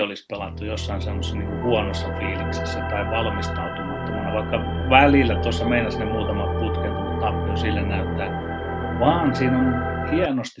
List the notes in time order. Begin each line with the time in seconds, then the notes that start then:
0.32 E1 E2 B4 E5 G5
1.62 A5
3.73 E1 E2 A4 D5 G5
7.06 E1 E2 B4 E5 G5